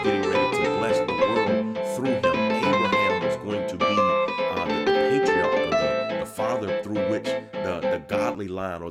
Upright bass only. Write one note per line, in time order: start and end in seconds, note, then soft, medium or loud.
0.04 0.32 D2 medium
0.33 0.60 B1 medium
0.61 0.89 C2 medium
0.90 1.17 B1 loud
1.18 1.45 A1 medium
1.46 1.75 A2 loud
1.76 2.04 G2 medium
2.04 2.33 B2 loud
2.35 2.63 A2 medium
2.63 2.91 G2 loud
2.92 3.20 E2 medium
3.21 3.49 B2 loud
3.50 3.96 A1 medium
4.07 4.54 E2 medium
4.65 5.11 D2 medium
5.22 5.68 A1 medium
5.78 6.25 A1 medium
6.37 6.84 E1 medium
6.96 7.42 A1 medium
7.53 8.00 E1 medium
8.10 8.35 D2 medium